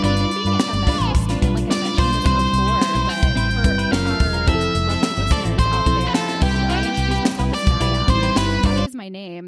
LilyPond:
<<
  \new Staff \with { instrumentName = "Lead electric guitar" } { \time 4/4 \key c \major \tempo 4 = 108 d''2 r4 d''8 c''8 | c''4. g''4. eis''4 | e''4. d''8 c''8.~ c''32 b'32 a'8 g'8 | g'4 r8 d''4 c''8 b'8 d''8 | }
  \new Staff \with { instrumentName = "Clean electric guitar" } { \time 4/4 \key c \major <d' f' b'>8 r16 <d' f' b'>16 r8 <d' f' b'>16 <d' f' b'>16 r16 <d' f' b'>16 <d' f' b'>16 r8 <d' f' b'>16 <d' f' b'>16 r16 | <c' e' b'>16 r8 <c' e' b'>16 r16 <c' e' b'>16 r8 <c' e' b'>16 r8 <c' e' b'>16 <cis' eis' ais'>16 r8 <cis' eis' ais'>16 | <c' e' a'>8 r16 <c' e' a'>16 r8 <c' e' a'>16 <c' e' a'>16 r16 <c' e' a'>16 <c' e' a'>16 r8 <c' e' a'>16 <e' g' b'>16 r16 | <e' g' b'>16 r8 <e' g' b'>16 r16 <e' g' b'>16 r8 <e' g' b'>16 r8 <e' g' b'>16 <e' g' b'>16 r8 <d' f' c''>16 | }
  \new Staff \with { instrumentName = "Tine electric piano" } { \time 4/4 \key c \major <g d' f' b'>4 r4. <g d' f' b'>4 r8 | <g c' e' c''>4. r4 <g c' e' b'>8 <fis cis' eis' ais'>4 | <f c' e' g' a'>4. r4 <f c' e' a'>4 <g c' e' b'>8~ | <g c' e' b'>4 r4. <g c' ees' e' c''>4 <g d' f' b' c''>8 | }
  \new Staff \with { instrumentName = "Fingered electric bass" } { \clef bass \time 4/4 \key c \major g,,8 r16 g,16 r16 g,,16 r16 a,,16 a,,8 b,,8 r8 b,,8 | c,8 c,8 r16 b,,16 r16 b,,16 a,,8 g,,8 fis,,8 e,,8 | f,,8 f,,8 r16 g,,16 r16 a,,16 a,,8 b,,8 r8 c,8~ | c,8 c,8 r16 c,16 r16 b,,16 b,,8 a,,8 g,,8 g,,8 | }
  \new DrumStaff \with { instrumentName = "Drums" } \drummode { \time 4/4 hh16 hh16 hh16 hh16 sn16 hh16 <hho bd>16 hh16 <hh bd>16 <hh sn>16 <hh bd>16 hh16 sn16 <hh sn>16 <hho bd>16 hh16 | <hh bd>16 hh16 hh16 hh16 sn16 hh16 hho16 <hh bd>16 hh16 hh16 <hh bd>16 hh16 sn16 <hh sn>16 <hho bd>16 hh16 | <hh bd>16 hh16 hh16 <hh sn>16 sn16 hh16 <hho bd>16 hh16 <hh bd>16 hh16 <hh bd>16 hh16 sn16 <hh sn>16 <hho bd>16 hh16 | hh16 hh16 hh16 hh16 sn16 hh16 hho16 <hh bd>16 hh16 hh16 <hh bd>16 hh16 sn16 hh16 <hho bd>16 hh16 | }
>>